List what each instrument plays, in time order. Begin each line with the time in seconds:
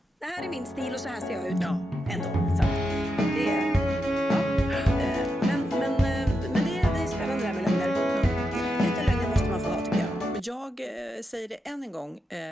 0.37 upright piano F#1 F#2 A3 C#4 F#4 C#5
0.79 upright piano A3 C#4 F#4 C#5
1.21 upright piano A3 C#4 F#4 C#5
1.50 high tom
1.64 high tom
1.92 mid tom
2.06 mid tom
2.20 upright piano A3 C#4 F#4 C#5
2.34 upright piano A3 C#4 F#4 G#4, floor tom
2.48 floor tom
2.62 upright piano C#2 C#3 G#3 C#4 E4 C#5, steel-string acoustic guitar C#3 G#3 C#4 E4 G#4, tonewheel organ E3 G#3 C#4 G#4, cello G#3, kick, crash
2.89 steel-string acoustic guitar C#4 E4 G#4, closed hi-hat
3.05 closed hi-hat
3.18 steel-string acoustic guitar C#3 G#3 C#4 E4 G#4, cello D#4, snare
3.32 closed hi-hat
3.46 upright piano G#3 C#4 E4 C#5, steel-string acoustic guitar C#4 E4 G#4, closed hi-hat
3.61 closed hi-hat
3.74 steel-string acoustic guitar G#3 C#4 E4 G#4, cello C#4, kick, closed hi-hat
3.89 snare, closed hi-hat
4.02 cello C#4, steel-string acoustic guitar C#4 E4 G#4, closed hi-hat
4.16 closed hi-hat
4.30 steel-string acoustic guitar C#3 G#3 C#4 E4 G#4, snare
4.58 steel-string acoustic guitar C#4 E4 G#4, kick, closed hi-hat
4.73 upright piano G#3 C#4 E4 C#5, closed hi-hat
4.86 upright piano A1 A2 A3 C#4 E4 B4, steel-string acoustic guitar A3 C#4 E4 B4, tonewheel organ B3 C#4 A4, cello B3, kick, closed hi-hat
5.01 closed hi-hat
5.14 upright piano A3 C#4 E4 B4, steel-string acoustic guitar C#4 E4 B4, closed hi-hat
5.28 closed hi-hat
5.42 steel-string acoustic guitar A3 C#4 E4 B4, snare
5.57 closed hi-hat
5.71 upright piano A3 C#4 E4 B4, steel-string acoustic guitar C#4 E4 B4, closed hi-hat
5.85 closed hi-hat
5.98 steel-string acoustic guitar A3 C#4 E4 B4, kick, closed hi-hat
6.13 snare
6.27 steel-string acoustic guitar C#4 E4 B4, kick, closed hi-hat
6.42 closed hi-hat
6.54 steel-string acoustic guitar A3 C#4 E4 B4, snare
6.83 upright piano E2 E3 G#3 B3 E4 B4, tonewheel organ G#3 G#4, steel-string acoustic guitar B3 E4 G#4, kick, closed hi-hat
6.98 closed hi-hat
7.11 steel-string acoustic guitar E3 B3 E4 G#4, cello G#3, closed hi-hat
7.25 closed hi-hat
7.39 steel-string acoustic guitar B3 E4 G#4, closed hi-hat
7.53 closed hi-hat
7.67 steel-string acoustic guitar E3 B3 E4 G#4, cello C#4, snare
7.81 closed hi-hat
7.95 upright piano G#3 B3 E4 B4, steel-string acoustic guitar B3 E4 G#4, closed hi-hat
8.09 closed hi-hat
8.23 steel-string acoustic guitar E3 B3 E4 G#4, cello B3, kick, closed hi-hat
8.37 snare, closed hi-hat
8.51 cello B3, steel-string acoustic guitar B3 E4 G#4, closed hi-hat
8.66 closed hi-hat
8.79 steel-string acoustic guitar E3 B3 E4 G#4, snare
8.94 closed hi-hat
9.07 steel-string acoustic guitar B3 E4 G#4, kick, closed hi-hat
9.22 upright piano G#3 B3 E4 B4, closed hi-hat
9.35 upright piano D2 D3 A3 D4 F#4 D5, steel-string acoustic guitar D3 F#3 A3 D4 A4, tonewheel organ F#3 A3 D4 A4, cello A3, kick, closed hi-hat
9.64 upright piano A3 D4 F#4 D5, steel-string acoustic guitar A3 D4 A4, closed hi-hat
9.79 closed hi-hat
9.92 steel-string acoustic guitar D3 F#3 A3 D4 A4, snare
10.06 closed hi-hat
10.20 upright piano A3 D4 F#4 D5, steel-string acoustic guitar A3 D4 A4, closed hi-hat
10.35 closed hi-hat